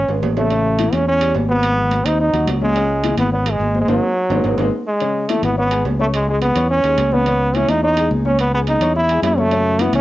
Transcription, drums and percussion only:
0.08 high conga, high timbale
0.22 high conga, low timbale
0.37 high conga, low timbale
0.50 high conga, high timbale
0.65 high conga
0.79 high conga, high timbale
0.93 high conga, high timbale
1.07 high conga
1.21 high conga, high timbale
1.35 high conga, low timbale
1.49 high conga
1.63 high conga, high timbale
1.77 high conga
1.91 high conga, high timbale
2.06 high timbale
2.20 high conga
2.34 high timbale
2.47 high conga, high timbale, low timbale
2.61 high conga
2.76 high timbale
2.90 high conga
3.04 high conga, high timbale
3.18 high conga, high timbale
3.33 high conga
3.46 high conga, high timbale
3.61 high conga
3.75 high conga
3.88 high conga, high timbale
4.30 high conga, high timbale
4.44 high conga, high timbale
4.58 high conga, high timbale
5.00 high conga, high timbale
5.16 high conga
5.29 high conga, high timbale
5.43 high conga, high timbale
5.58 high conga
5.71 high conga, high timbale
5.85 high conga, low timbale
6.00 high conga
6.14 high conga, high timbale
6.28 high conga
6.41 high conga, high timbale
6.55 low conga, high timbale
6.70 high conga
6.84 high timbale
6.98 high conga, high timbale, low timbale
7.12 high conga
7.26 high conga, high timbale
7.40 high conga
7.54 high conga, high timbale
7.68 high conga, high timbale
7.82 high conga
7.97 high conga, high timbale
8.11 high conga
8.25 high conga
8.39 high conga, high timbale
8.53 high conga
8.67 high conga, high timbale
8.81 low conga, high timbale
8.96 high conga, low conga
9.09 high conga, high timbale
9.23 high conga, high timbale, low timbale
9.38 high conga
9.51 high conga, high timbale
9.66 high conga
9.79 high conga, high timbale
9.93 high conga, high timbale

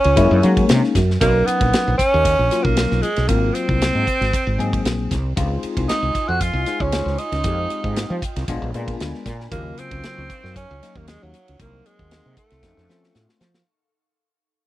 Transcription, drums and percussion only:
0.04 ride
0.17 kick, hi-hat pedal, ride
0.43 hi-hat pedal, ride
0.57 kick, ride
0.69 snare, hi-hat pedal, ride
0.84 snare
0.95 kick, snare, hi-hat pedal, ride
1.11 snare
1.21 kick, hi-hat pedal, ride
1.47 hi-hat pedal, ride
1.61 kick, ride
1.73 snare, hi-hat pedal, ride
1.99 kick, hi-hat pedal, ride
2.25 kick, hi-hat pedal, ride
2.51 hi-hat pedal, ride
2.65 kick
2.77 snare, hi-hat pedal, ride
2.92 snare
3.03 hi-hat pedal, ride
3.16 snare, ride
3.29 kick, hi-hat pedal, ride
3.55 hi-hat pedal, ride
3.69 kick
3.82 snare, hi-hat pedal, ride
4.07 kick, hi-hat pedal, ride
4.22 snare, ride
4.33 kick, hi-hat pedal, ride
4.60 hi-hat pedal, ride
4.73 kick, ride
4.85 snare, hi-hat pedal, ride
5.11 kick, snare, hi-hat pedal, ride
5.37 kick, hi-hat pedal, ride
5.63 hi-hat pedal, ride
5.77 kick, ride
5.89 snare, hi-hat pedal, ride
6.15 kick, hi-hat pedal, ride
6.41 kick, hi-hat pedal, ride
6.66 snare, hi-hat pedal, ride
6.80 kick
6.92 snare, hi-hat pedal, ride
7.08 snare
7.18 hi-hat pedal, ride
7.32 snare, ride
7.44 kick, hi-hat pedal, ride
7.70 hi-hat pedal, ride
7.84 kick
7.96 snare, hi-hat pedal, ride
8.22 kick, hi-hat pedal, ride
8.36 snare, ride
8.48 kick, hi-hat pedal, ride
8.74 hi-hat pedal, ride
8.88 kick, ride
9.00 snare, hi-hat pedal, ride
9.14 snare
9.26 kick, snare, hi-hat pedal, ride
9.40 snare
9.52 kick, hi-hat pedal, ride
9.78 hi-hat pedal, ride
9.91 kick, ride
10.04 snare, hi-hat pedal, ride
10.30 kick, hi-hat pedal, ride
10.45 snare
10.56 kick, hi-hat pedal, ride
10.83 snare, hi-hat pedal, ride
10.96 kick
11.08 snare, hi-hat pedal, ride
11.34 hi-hat pedal, ride
11.48 ride
11.60 kick, hi-hat pedal, ride
11.86 hi-hat pedal, ride
11.99 kick
12.11 snare, hi-hat pedal, ride
12.37 kick, hi-hat pedal, ride
12.50 snare, ride
12.63 kick, snare, hi-hat pedal
12.78 snare
12.89 snare, hi-hat pedal
13.04 snare
13.15 snare, hi-hat pedal
13.29 snare
13.40 snare, hi-hat pedal
13.54 snare

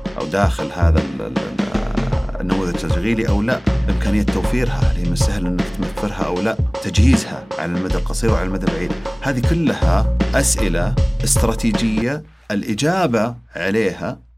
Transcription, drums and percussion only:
0.05 snare, darbuka tek
0.20 open hi-hat, darbuka tek
0.43 kick
0.59 open hi-hat, darbuka tek
0.82 darbuka tek
0.97 snare, open hi-hat, darbuka tek
1.21 darbuka tek
1.36 snare, open hi-hat, darbuka tek
1.59 snare, open hi-hat, darbuka tek
1.74 snare, open hi-hat, darbuka tek
1.97 snare, open hi-hat, darbuka tek, darbuka dum
2.13 kick, open hi-hat, darbuka tek
2.36 darbuka tek
2.51 snare, open hi-hat, darbuka tek
2.74 snare, darbuka tek
2.89 kick, open hi-hat, darbuka tek
3.13 darbuka tek
3.28 kick, open hi-hat, darbuka tek
3.52 snare
3.66 snare, open hi-hat, darbuka tek, darbuka dum
3.90 snare, darbuka tek
4.05 open hi-hat, darbuka tek
4.27 snare, open hi-hat, darbuka tek
4.44 snare, darbuka tek
4.66 open hi-hat, darbuka tek, darbuka dum
4.82 kick, open hi-hat, darbuka tek
5.05 closed hi-hat, darbuka dum
5.20 kick, open hi-hat, darbuka tek
5.45 darbuka tek
5.59 snare, open hi-hat, darbuka tek
5.82 snare, darbuka tek
5.97 open hi-hat, darbuka tek
6.21 snare, darbuka tek
6.36 open hi-hat, darbuka tek
6.59 kick
6.74 open hi-hat, darbuka tek
6.97 darbuka tek
7.13 snare, open hi-hat, darbuka tek
7.36 darbuka tek
7.51 open hi-hat, darbuka tek
7.74 snare, darbuka tek
7.90 open hi-hat, darbuka tek
8.28 kick, open hi-hat, darbuka tek
8.51 darbuka tek
8.67 snare, open hi-hat, darbuka tek
8.89 snare, darbuka tek
9.05 open hi-hat, darbuka tek
9.28 closed hi-hat, darbuka tek
9.43 kick, open hi-hat, darbuka tek
9.67 snare
9.82 open hi-hat, darbuka tek, darbuka dum
10.05 darbuka tek
10.20 snare, open hi-hat, darbuka tek
10.42 darbuka tek
10.58 open hi-hat, darbuka tek
10.81 darbuka tek, darbuka dum
10.97 kick, open hi-hat, darbuka tek
11.20 closed hi-hat, darbuka dum
11.36 kick, open hi-hat, darbuka tek
11.58 darbuka tek
11.74 snare, open hi-hat, darbuka tek
11.97 snare, darbuka tek

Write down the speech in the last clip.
أو داخل هذا ال- ال- ال- النموذج التشغيلي أو لا؟ إمكانية توفيرها، هل هي من السهل إنك توفرها أو لا؟ تجهيزها على المدى القصير وعلى المدى البعيد، هذه كلها أسئلة استراتيجية الإجابة عليها